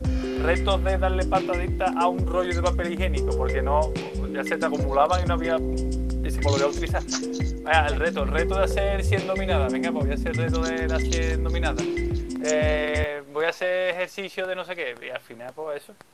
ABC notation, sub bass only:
X:1
M:4/4
L:1/16
Q:"Swing 16ths" 1/4=92
K:Cm
V:1 name="Sub bass" clef=bass
C,, z C,,4- C,, G,,, z B,,, z4 z E,, | C,, z C,,4- C,, G,,, z B,,, z4 z E,, | B,,, z B,,,4- B,,, B,, z A,,, z4 z E,, | B,,, z B,,,4- B,,, B,, z A,,, E,, z3 B,,, B,, |
C,, z C,,4- C,, G,,, z B,,, z4 z E,, |]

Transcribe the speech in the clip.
retos de darle patadita a un rollo de papel higiénico, porque no, ya se te acumulaban y no había, y se volvía a utilizar. Ah, el reto, el reto de hacer 100 dominadas, venga, pues voy a hacer reto de las 100 dominadas. Eh, voy a hacer ejercicio de no sé qué, y al final, pues eso,